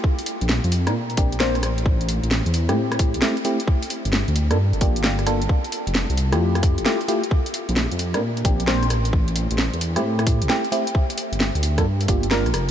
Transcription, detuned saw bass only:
X:1
M:4/4
L:1/16
Q:"Swing 16ths" 1/4=132
K:Aphr
V:1 name="Detuned saw bass" clef=bass
z3 B,,,2 F,,2 B,,3 B,,, B,,,3 A,,,2- | A,,,3 A,,,2 E,,2 A,,4 A,,, z4 | z3 G,,,2 D,,2 G,,2 G,,, B,,, G,,,4- G,,, | z3 F,,,2 C,,2 F,,4 F,,, z4 |
z3 B,,,2 F,,2 B,,3 B,,, B,,,3 A,,,2- | A,,,3 A,,,2 E,,2 A,,4 A,,, z4 | z3 G,,,2 D,,2 G,,3 G,,, G,,,2 B,,, F,,,2 |]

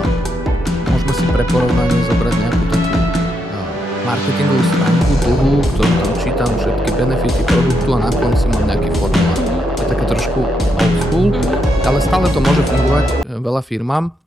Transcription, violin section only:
X:1
M:4/4
L:1/8
Q:1/4=145
K:Edor
V:1 name="Violin section"
B z A z B4 | c3 c z e3 | z8 | z8 |
z8 | z8 | z8 | c3 c z e3 |]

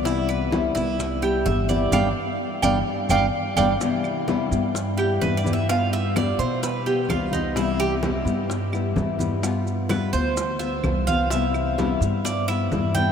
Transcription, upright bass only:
X:1
M:4/4
L:1/8
Q:1/4=128
K:C
V:1 name="Upright bass" clef=bass
C,,3 C,,3 G,,,2 | G,,, z2 G,,, z G,,, z G,,, | z3 G,,3 G,,2- | G,,3 B,,3 C,,2- |
C,,3 G,,3 G,,2- | G,,3 D,,3 C,,2- | C,,3 G,,3 G,,2 |]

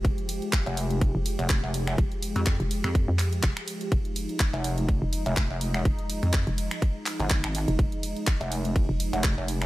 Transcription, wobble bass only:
X:1
M:4/4
L:1/16
Q:"Swing 16ths" 1/4=124
K:Fm
V:1 name="Wobble bass" clef=bass
z4 z F,,,4 z2 F,,,2 F,,,3 | z3 F,,2 z2 F,,2 z6 z | z4 z F,,,4 z2 F,,,2 F,,,3 | z3 F,,2 z6 G,,,2 A,,,2 z |
z4 z F,,,4 z2 F,,,2 F,,,3 |]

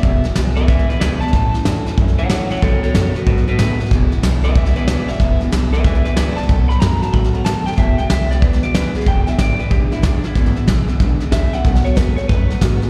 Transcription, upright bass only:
X:1
M:4/4
L:1/8
Q:"Swing" 1/4=186
K:E
V:1 name="Upright bass" clef=bass
E,,, z B,,, z C,, z C,, z | A,,, z E,, z F,, z E,, ^A,,, | B,,, z F,, z G,, z A,, z | E,,, z B,,, z C,, z B,,, G,,, |
E,,, z B,,, z C,, z C,, z | B,,, z F,, z A,, z F,, D,, | E,,, z B,,, z C,, z C,, z | E,,, z G,,, z B,,, z C,, z |
G,,, z B,,, z B,,, z C,, z | B,,, z D,, z F,, z G,, z |]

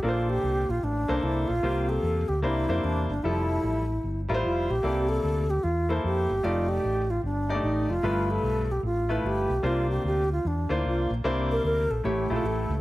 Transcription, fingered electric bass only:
X:1
M:4/4
L:1/8
Q:"Swing" 1/4=150
K:Cmix
V:1 name="Fingered electric bass" clef=bass
B,,,2 C,, B,,, A,,, C,, C,, B,,, | C,,2 E,, D,, C,, F,, E,, G,,, | F,,,2 A,,,2 G,,, A,,, F,,, B,,, | C,,2 D,,2 E,,2 F,, G,,, |
F,,,2 A,,,2 G,,,2 A,,, F,,, | G,,,2 =B,,,2 A,,,2 G,,, B,,, | C,,2 D,,2 E,, D,, C,, B,,, | C,,2 D,, B,,, A,,, B,,, A,,, ^C,, |]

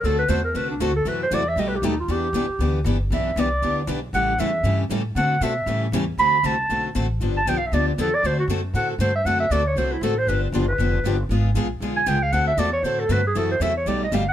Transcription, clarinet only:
X:1
M:4/4
L:1/8
Q:"Swing" 1/4=234
K:Dmix
V:1 name="Clarinet"
A B c _B =B D F A | B c d e (3^d B G ^D =F | G6 z2 | e2 d3 z3 |
f2 e3 z3 | f2 e3 z3 | b2 a3 z3 | z a (3g =f e d =F A d |
c F z2 f A c e | f e d ^c =c E A c | B D =F B4- B | z4 z ^g =g ^e |
f e d ^c =c A B ^G | A c e ^c d ^d =f ^f |]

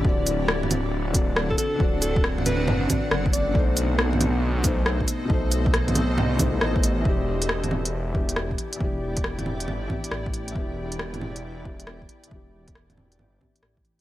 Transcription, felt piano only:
X:1
M:4/4
L:1/16
Q:"Swing 16ths" 1/4=137
K:Dmix
V:1 name="Felt piano"
[D,CFd]8- [D,CFd]2 [D,CFd] z4 z | [D,CFd]8- [D,CFd]2 [D,CFd] z4 z | [B,,A,^Dc]8- [B,,A,Dc]2 [B,,A,Dc] z4 z | [B,,A,^Dc]8- [B,,A,Dc]2 [B,,A,Dc] [B,,A,Dc]4- [B,,A,Dc] |
[E,B,DG]8- [E,B,DG]2 [E,B,DG] z4 z | [E,B,DG]8- [E,B,DG]2 [E,B,DG] z4 z | [E,B,DG]8- [E,B,DG]2 [E,B,DG] z4 z | [E,B,DG]8- [E,B,DG]2 [E,B,DG] z4 z |]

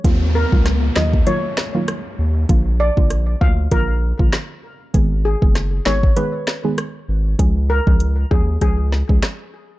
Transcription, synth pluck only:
X:1
M:4/4
L:1/16
Q:"Swing 16ths" 1/4=98
K:Ebm
V:1 name="Synth pluck"
[E,G,B,F] z2 [E,G,B,F]3 [E,G,B,F]2 [E,G,B,F]3 [E,G,B,F] z4 | [=D,F,B,F] z2 [D,F,B,F]3 [D,F,B,F]2 [D,F,B,F]3 [D,F,B,F] z4 | [E,A,CA] z2 [E,A,CA]3 [E,A,CA]2 [E,A,CA]3 [E,A,CA] z4 | [F,A,DA] z2 [F,A,DA]3 [F,A,DA]2 [F,A,DA]3 [F,A,DA] z4 |]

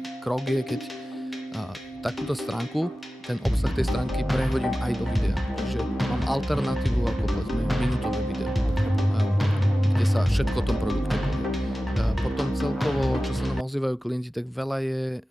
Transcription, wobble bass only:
X:1
M:4/4
L:1/8
Q:"Swing 16ths" 1/4=141
K:Cm
V:1 name="Wobble bass" clef=bass
z8 | z8 | C,,3 G,,,2 C,,3- | C,, C,,4 C,,3 |
C,,3 G,,,2 C,,3- | C,, G,,4 G,,3 | C,,3 G,,,2 C,,3- | C,, C,,4 C,,3 |]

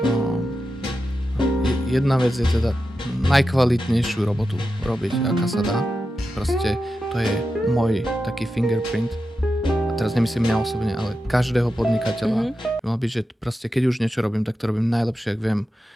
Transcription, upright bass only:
X:1
M:4/4
L:1/8
Q:"Swing" 1/4=75
K:Bb
V:1 name="Upright bass" clef=bass
B,,,2 C,,2 D,,2 (3E,, D,, B,,, | F,,2 _A,,2 B,,2 D,2 | [K:Eb] E,,4 B,,,2- (3B,,, E,, D,, | E,,4 B,,,4 |]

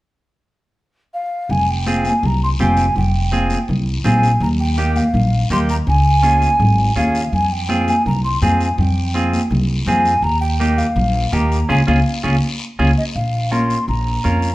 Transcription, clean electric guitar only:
X:1
M:4/4
L:1/8
Q:1/4=165
K:Fm
V:1 name="Clean electric guitar"
z8 | z2 [CFA] z3 [CFG] z | z2 [CFA] z3 [CFA] z | z2 [B,EG] z3 [B,EG] z |
z2 [DFA] z3 [DFA] z | z2 [CFA] z3 [CFA] z | z2 [CFA] z3 [CFA] z | z2 [B,EG] z3 [B,EG] z |
[DFA] [DFA] z [DFA] z2 [DFA] z | z2 [DFB] z3 [DFB] z |]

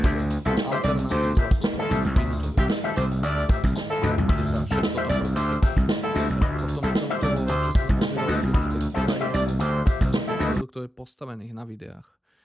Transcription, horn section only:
X:1
M:4/4
L:1/16
Q:"Swing 16ths" 1/4=113
K:Dm
V:1 name="Horn section"
z3 [F,EA] z [A,Gc] [A,Gd] z [A,Gc]2 z3 [F,EA]2 z | z3 [E,CG] z [F,EA] [A,Gc] z [A,Gd]2 z3 [F,EA]2 z | z3 [F,EA] z [A,Gc] [A,Gd] z [A,Gc]2 z3 [F,EA]2 z | z3 [F,EA] z [A,Gc] [A,Gd] z [A,Gc]2 z3 [F,EA]2 z |
z3 [F,EA] z [A,Gc] [A,Gd] z [A,Gc]2 z3 [F,EA]2 z |]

